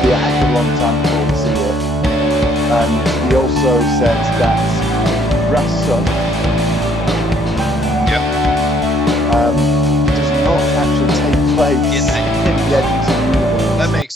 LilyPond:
<<
  \new Staff \with { instrumentName = "Soft synth lead" } { \time 4/4 \key d \major \tempo 4 = 120 fis''8 fis''4 e''8 d''8 cis''4 r8 | cis''2 r4 a''8 g''8~ | g''8 g''4 fis''8 e''8 d''4 r8 | d''2 r4 g''8 fis''8~ |
fis''8 fis''4 e''8 d''8 cis''4 r8 | cis''2 r4 fis''8 e''8 | e''8 e''8 fis''8 g''8 d''2 | }
  \new Staff \with { instrumentName = "Clean electric guitar" } { \time 4/4 \key d \major a8 a4 fis'8 a4 fis'4 | a8 a4 fis'8 a4 fis'8 cis'8 | e8 e4 g'8 a4 g'4 | e8 e4 g'8 a4 g'8 d'8 |
a8 a4 fis'8 a4 fis'4 | a8 a4 fis'8 a4 fis'8 cis'8 | e8 e4 g'8 a4 g'4 | }
  \new Staff \with { instrumentName = "Overdriven electric guitar" } { \time 4/4 \key d \major <d a d' fis'>1 | <d a d' fis'>1 | <a, e g cis' g'>1 | <a, e g cis' g'>1 |
<d a d' fis'>1 | <d a d' fis'>1 | <a, e g cis' g'>1 | }
  \new Staff \with { instrumentName = "Overdriven electric guitar" } { \time 4/4 \key d \major <d a d' fis'>1 | <d a d' fis'>1 | <a, e g cis' g'>1 | <a, e g cis' g'>1 |
<d a d' fis'>1 | <d a d' fis'>1 | <a, e g cis' g'>1 | }
  \new Staff \with { instrumentName = "Fingered electric bass" } { \clef bass \time 4/4 \key d \major d,4. d,4. d,4 | d,4. d,4. d,4 | a,,4. a,,4. a,,4 | a,,4. a,,4. cis,4 |
d,4. d,4. d,4 | d,4. d,4. d,4 | a,,4. a,,4. a,,4 | }
  \new DrumStaff \with { instrumentName = "Drums" } \drummode { \time 4/4 <cymc bd>8 hho16 bd16 hho8 hho8 <hho sn>8 <hho bd>16 sn16 hho8 hho8 | <hho bd>8 hho16 bd16 hho8 hho8 <hho sn>8 <hho bd>8 hho8 hho8 | <hho bd>8 hho16 bd16 hho8 hho8 <hho sn>8 <hho bd>8 hho8 hho8 | <hho bd>8 hho16 bd16 hho8 hho8 <hho sn>8 <hho bd>16 sn16 hho8 hho8 |
<hho bd>8 hho16 bd16 hho8 hho8 <hho sn>8 <hho bd>8 hho8 hho8 | <hho bd>8 hho16 bd16 hho8 hho8 <hho sn>8 <hho bd>16 sn16 hho8 hho8 | <hho bd>8 hho16 bd16 hho8 hho8 <hho sn>8 <hho bd>8 hho8 hho8 | }
>>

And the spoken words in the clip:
be a heck of a long time before we see it. And he also said that Brass Sun Yeah. um, does not actually take place In that in the. Edginton universe. that makes